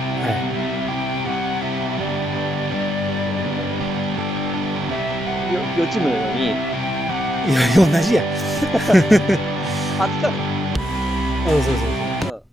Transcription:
0.00 0.15 C3 medium
0.00 0.50 C3 medium
0.00 0.16 G3 medium
0.00 0.52 G3 medium
0.00 1.24 G3 medium
0.00 0.53 C4 medium
0.00 0.89 C4 medium
0.00 0.88 E4 medium
0.00 0.88 G4 medium
0.00 0.19 G5 medium
0.17 1.98 G3 medium
0.17 0.53 F#5 loud
0.51 1.24 C3 loud
0.51 0.91 G3 loud
0.51 0.87 C4 loud
0.51 0.90 E5 medium
0.88 1.26 G3 medium
0.88 1.27 C4 medium
0.88 1.24 C4 medium
0.88 1.25 E4 medium
0.88 1.26 G4 medium
0.88 1.27 G5 loud
1.24 1.96 C3 medium
1.24 1.98 G3 medium
1.24 2.00 G3 medium
1.24 1.62 C4 medium
1.24 1.97 C4 medium
1.24 1.61 E4 medium
1.24 1.60 G4 medium
1.24 1.63 F#5 loud
1.61 1.97 C4 medium
1.61 1.96 E4 medium
1.61 1.99 G4 medium
1.61 1.98 E5 loud
1.97 2.69 G2 medium
1.97 3.07 G2 medium
1.97 3.07 D3 medium
1.97 2.71 D3 loud
1.97 2.70 G3 loud
1.97 2.73 G3 loud
1.97 2.71 B3 loud
1.97 2.71 D4 medium
1.97 2.73 G4 loud
1.97 4.50 D5 loud
2.35 3.44 B3 medium
2.70 3.42 G2 medium
2.70 3.43 D3 medium
2.70 3.82 G3 medium
2.70 3.46 G3 medium
2.70 3.81 B3 medium
2.70 3.80 D4 medium
2.70 3.80 G4 medium
3.08 4.90 G3 medium
3.43 4.14 G2 loud
3.43 3.82 D3 loud
3.43 3.80 G3 loud
3.43 6.95 B3 medium
3.80 4.16 D3 medium
3.80 4.18 G3 medium
3.80 4.16 G3 medium
3.80 4.17 B3 medium
3.80 4.17 D4 medium
3.80 4.18 G4 medium
4.16 4.87 G2 medium
4.16 4.88 D3 medium
4.16 4.55 G3 medium
4.16 4.90 G3 medium
4.16 4.55 B3 medium
4.16 4.53 D4 medium
4.16 4.53 G4 medium
4.16 4.90 A4 medium
4.54 4.90 G3 medium
4.54 4.90 B3 medium
4.54 4.88 D4 medium
4.54 4.92 G4 medium
4.89 5.62 C3 loud
4.89 5.99 C3 medium
4.89 5.62 G3 loud
4.89 5.64 G3 loud
4.89 5.62 C4 loud
4.89 5.65 C4 loud
4.89 5.63 E4 medium
4.89 5.65 G4 medium
4.89 5.28 E5 loud
5.26 5.64 F#5 medium
5.63 6.35 C3 medium
5.63 7.08 G3 medium
5.63 6.37 G3 medium
5.63 6.74 C4 medium
5.63 6.37 C4 medium
5.63 6.73 E4 medium
5.63 6.72 G4 medium
5.63 6.01 G5 loud
6.00 7.82 G3 medium
6.00 6.38 F#5 loud
6.36 7.07 C3 loud
6.36 6.75 G3 loud
6.36 6.71 C4 loud
6.36 6.75 E5 loud
6.72 7.10 G3 medium
6.72 7.10 C4 medium
6.72 7.09 C4 medium
6.72 7.09 E4 medium
6.72 7.11 G4 medium
6.72 7.11 G5 loud
7.08 7.79 C3 medium
7.08 7.82 G3 medium
7.08 7.84 G3 medium
7.08 7.46 C4 medium
7.08 7.81 C4 medium
7.08 7.45 E4 medium
7.08 7.45 G4 medium
7.08 7.50 F#5 loud
7.45 7.81 C4 medium
7.45 7.80 E4 medium
7.45 7.84 G4 medium
7.45 7.83 E5 loud
7.81 8.53 G2 loud
7.81 8.92 G2 medium
7.81 8.92 D3 medium
7.81 8.55 D3 loud
7.81 8.55 G3 medium
7.81 8.57 G3 loud
7.81 8.56 B3 loud
7.81 8.56 D4 loud
7.81 8.57 G4 medium
7.81 10.35 D5 loud
8.19 9.28 B3 medium
8.54 9.27 G2 medium
8.54 9.28 D3 medium
8.54 9.67 G3 medium
8.54 9.31 G3 medium
8.54 9.66 B3 medium
8.54 9.65 D4 medium
8.54 9.64 G4 medium
8.92 10.75 G3 medium
9.28 10.00 G2 loud
9.28 9.66 D3 loud
9.28 9.63 G3 loud
9.28 12.30 B3 medium
9.64 10.02 D3 medium
9.64 10.03 G3 medium
9.64 10.01 G3 medium
9.64 10.02 B3 medium
9.64 10.02 D4 medium
9.64 10.03 G4 medium
10.01 10.72 G2 medium
10.01 10.73 D3 medium
10.01 10.40 G3 medium
10.01 10.75 G3 medium
10.01 10.39 B3 medium
10.01 10.38 D4 medium
10.01 10.38 G4 medium
10.01 10.75 A4 medium
10.38 10.75 G3 medium
10.38 10.76 B3 medium
10.38 10.73 D4 medium
10.38 10.77 G4 medium
10.74 11.91 C2 loud
10.74 11.46 C3 medium
10.74 11.85 C3 medium
10.74 11.47 G3 loud
10.74 11.49 G3 loud
10.74 11.47 C4 medium
10.74 11.49 C4 loud
10.74 11.48 E4 medium
10.74 11.50 G4 loud
10.74 11.50 B5 loud
10.74 kick loud
10.74 open hi-hat medium
11.48 12.19 C3 medium
11.48 12.30 G3 medium
11.48 12.22 G3 medium
11.48 12.30 C4 medium
11.48 12.23 C4 medium
11.48 12.30 E4 medium
11.48 12.30 G4 medium
11.48 11.86 A5 medium
11.48 open hi-hat medium
11.67 snare soft
11.85 12.30 G3 medium
11.85 12.22 G5 medium
12.21 12.30 G2 loud
12.21 12.30 C3 loud
12.21 12.30 G3 medium
12.21 12.30 C4 loud
12.21 12.30 B5 loud
12.21 snare loud
12.21 open hi-hat medium

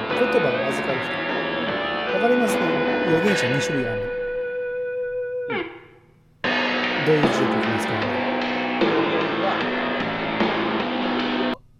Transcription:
0.10 0.85 D2 medium
0.10 0.89 D3 loud
0.10 0.89 A3 loud
0.10 0.89 D4 medium
0.10 0.52 B4 medium
0.10 kick loud
0.10 floor tom medium
0.10 tambourine medium
0.50 1.67 C#5 medium
0.50 tambourine soft
0.69 floor tom medium
0.89 1.64 E2 medium
0.89 1.67 E3 medium
0.89 1.68 B3 loud
0.89 1.68 E4 loud
0.89 kick loud
0.89 tambourine medium
1.29 floor tom medium
1.29 tambourine medium
1.68 2.44 D2 loud
1.68 2.46 D3 loud
1.68 2.47 A3 loud
1.68 2.47 D4 medium
1.68 2.09 D5 loud
1.68 kick loud
1.68 floor tom medium
2.07 5.60 B4 medium
2.07 tambourine medium
2.48 3.23 B1 medium
2.48 3.26 B2 medium
2.48 3.26 F#3 loud
2.48 3.26 B3 loud
2.48 kick medium
2.48 snare medium
2.48 floor tom medium
2.48 tambourine medium
2.68 floor tom medium
2.87 floor tom medium
2.87 tambourine medium
3.08 mid tom medium
3.27 kick loud
3.27 crash medium
6.44 7.19 B1 loud
6.44 7.22 B2 loud
6.44 7.22 F#3 loud
6.44 7.22 B3 loud
6.44 kick loud
6.44 crash loud
6.84 ride medium
7.23 7.98 D2 medium
7.23 8.01 D3 medium
7.23 8.01 A3 medium
7.23 8.02 D4 loud
7.23 snare loud
7.23 ride loud
7.63 ride medium
7.83 snare soft
8.02 8.77 B1 medium
8.02 8.81 B2 medium
8.02 8.81 F#3 medium
8.02 8.81 B3 loud
8.02 kick loud
8.02 ride loud
8.41 ride medium
8.81 9.57 A1 medium
8.81 9.60 A2 medium
8.81 9.60 E3 loud
8.81 9.60 A3 loud
8.81 snare medium
8.81 ride loud
9.21 ride medium
9.41 snare soft
9.60 9.98 B1 medium
9.60 10.01 B2 medium
9.60 10.02 F#3 medium
9.60 10.02 B3 loud
9.60 kick loud
9.60 ride loud
10.00 10.76 A1 loud
10.00 10.79 A2 medium
10.00 10.80 E3 medium
10.00 10.80 A3 loud
10.00 kick loud
10.00 ride medium
10.40 snare loud
10.40 ride medium
10.80 11.54 B1 loud
10.80 11.54 B2 loud
10.80 11.54 F#3 loud
10.80 11.54 B3 loud
10.80 kick loud
10.80 ride medium
11.00 snare soft
11.19 ride loud

